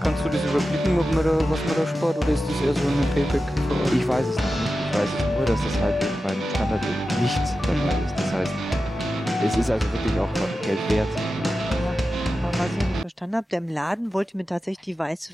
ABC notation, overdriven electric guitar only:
X:1
M:4/4
L:1/16
Q:1/4=110
K:G
V:1 name="Overdriven electric guitar"
z2 [D,F,A,D] z2 [D,F,A,D] z [D,F,A,D] z3 [D,F,A,D] z4 | z2 [D,F,A,D] z2 [D,F,A,D] z [D,F,A,D] z3 [D,F,A,D] z4 | z2 [D,G,B,D] z2 [D,G,B,D] z3 [D,G,B,D] z4 z [D,G,B,D] | z2 [D,G,B,D] z2 [D,G,B,D] z3 [D,G,B,D] z4 z [D,G,B,D] |
z2 [E,A,CE] z2 [E,A,CE] z3 [E,A,CE] z4 z [E,A,CE] | z2 [E,A,CE] z2 [E,A,CE] z3 [E,A,CE] z4 z [E,A,CE] |]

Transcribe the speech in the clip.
Kannst du das überblicken, ob man da, was man da spart, oder ist das eher so eine Payback-Verarsche? Ich weiß es noch nicht. Ich weiß es nur, dass das halt eben bei dem Standard eben nicht dabei Mhm. ist. Das heißt, es ist also wirklich auch Geld wert quasi. Ja, aber was ich auch nicht verstanden habe, der im Laden wollte mir tatsächlich die weiße